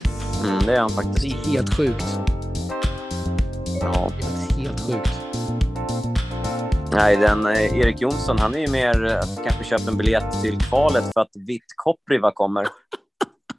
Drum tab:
CC |x---------------|----------------|----------------|----------------|
HH |xxoxxxoxxxoxxxox|xxoxxxoxxxoxxxox|xxoxxxoxxxoxxxox|xxoxxxoxxxoxxxox|
CP |-x--x-------x---|----x-------x---|-x--x-------x---|----x-------x---|
BD |o---o---o---o---|o---o---o---o---|o---o---o---o---|o---o---o---o---|

CC |----------------|
HH |xxoxxxoxxxoxxxox|
CP |-x--x-------x---|
BD |o---o---o---o---|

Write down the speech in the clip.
Mm, det är han faktiskt. Det är helt sjukt. Ja. Det är faktiskt helt sjukt. Nej, den, eh, Erik Jonsson, han är ju mer eh, att kanske köpa en biljett till kvalet för att Vitt Koppriva kommer.